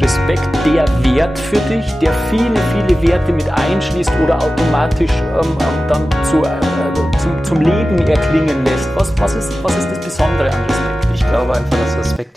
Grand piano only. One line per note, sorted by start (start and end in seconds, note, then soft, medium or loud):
0.02 0.26 C#4 medium
0.02 0.26 F4 medium
0.02 0.26 F#4 medium
0.02 0.26 A#4 loud
0.36 0.49 C#4 medium
0.36 0.49 F4 medium
0.36 0.49 F#4 medium
0.36 0.49 A#4 medium
0.54 0.94 C#4 medium
0.54 0.94 F4 medium
0.54 0.94 F#4 medium
0.54 0.62 B4 medium
0.61 0.97 C#5 medium
1.04 1.45 C#4 medium
1.04 1.36 F4 medium
1.04 1.38 F#4 medium
1.04 1.36 C#5 medium
1.38 1.54 F4 soft
1.38 1.54 C#5 medium
1.55 1.87 F#4 medium
1.55 1.87 D#5 medium
1.89 2.37 G#4 soft
1.89 2.37 F5 medium
2.06 2.86 B2 medium
2.06 2.29 D#4 medium
2.06 2.29 F#4 medium
2.06 2.29 A#4 medium
2.06 2.29 B4 loud
2.38 2.51 D#4 medium
2.38 2.51 F#4 medium
2.38 2.51 A#4 medium
2.38 2.51 B4 medium
2.55 2.96 D#4 medium
2.55 2.96 F#4 medium
2.55 2.96 A#4 medium
2.55 2.97 C#5 medium
3.06 3.47 D#4 medium
3.06 3.47 F#4 medium
3.06 3.47 A#4 medium
3.06 3.47 C#5 medium
3.56 3.97 D#4 medium
3.56 3.98 F#4 medium
3.56 3.97 A#4 medium
3.56 3.98 C#5 medium
4.07 4.88 B2 medium
4.07 4.31 D#4 loud
4.07 4.31 F#4 medium
4.07 4.31 G#4 medium
4.07 4.31 B4 loud
4.40 4.53 D#4 medium
4.40 4.54 F#4 medium
4.40 4.54 G#4 medium
4.40 4.54 B4 medium
4.58 4.99 D#4 medium
4.58 4.99 F#4 medium
4.58 4.99 G#4 medium
4.58 4.99 B4 loud
5.08 5.50 D#4 medium
5.08 5.50 F#4 medium
5.08 5.50 G#4 medium
5.08 5.50 B4 medium
5.60 6.01 D#4 medium
5.60 6.01 F#4 medium
5.60 6.01 G#4 medium
5.60 5.69 A#4 medium
5.66 6.04 B4 medium
6.11 6.92 C#3 medium
6.11 6.35 C#4 medium
6.11 6.35 F#4 medium
6.11 6.35 A#4 medium
6.11 6.35 C#5 loud
6.44 6.57 C#4 medium
6.44 6.57 F#4 medium
6.44 6.57 A#4 medium
6.44 6.58 D#5 medium
6.62 7.03 C#4 medium
6.62 7.03 F#4 medium
6.62 7.03 A#4 medium
6.62 7.03 C#5 medium
6.96 7.13 A#5 medium
7.13 7.94 C#3 medium
7.13 7.21 D#4 medium
7.13 7.54 G#4 medium
7.13 7.54 B4 medium
7.13 7.54 C#5 medium
7.13 7.53 G#5 medium
7.20 7.57 F4 medium
7.56 7.64 F#5 medium
7.65 7.73 D#4 medium
7.65 8.05 G#4 medium
7.65 8.05 B4 medium
7.65 7.96 D#5 medium
7.65 7.96 F5 medium
7.71 8.08 F4 medium
7.98 8.14 D#5 medium
8.15 8.39 F4 loud
8.15 8.39 G#4 medium
8.15 8.39 B4 medium
8.15 8.39 D#5 loud
8.47 8.60 F4 medium
8.47 8.61 G#4 medium
8.47 8.61 B4 medium
8.47 8.61 C#5 medium
8.66 9.07 F4 medium
8.66 9.07 G#4 medium
8.66 9.07 B4 medium
8.66 9.07 C#5 medium
9.18 9.98 C#3 medium
9.18 9.58 F4 medium
9.18 9.58 G#4 medium
9.18 9.58 B4 medium
9.18 9.58 C#5 medium
9.68 10.08 F4 medium
9.68 10.08 G#4 medium
9.68 10.09 B4 medium
9.68 10.09 D#5 medium
10.19 10.42 F4 medium
10.19 10.42 F#4 medium
10.19 10.42 A#4 medium
10.19 10.43 C#5 loud
10.52 10.65 F4 medium
10.52 10.65 F#4 medium
10.52 10.65 A#4 medium
10.52 10.65 C#5 medium
10.70 11.10 F4 medium
10.70 11.10 F#4 medium
10.70 11.10 A#4 medium
10.70 11.10 C#5 medium
11.21 11.61 F4 medium
11.21 11.61 F#4 medium
11.21 11.29 A4 medium
11.21 11.62 D#5 medium
11.27 11.64 A#4 medium
11.72 12.12 F4 medium
11.72 12.12 F#4 medium
11.72 12.13 A#4 medium
11.72 12.13 C#5 medium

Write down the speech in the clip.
Respekt der Wert für dich, der viele, viele Werte mit einschließt oder automatisch ähm, ähm, dann zu, äh, zum, zum Leben erklingen lässt? Was, was, ist, was ist das Besondere an Respekt? Ich glaube einfach, dass Respekt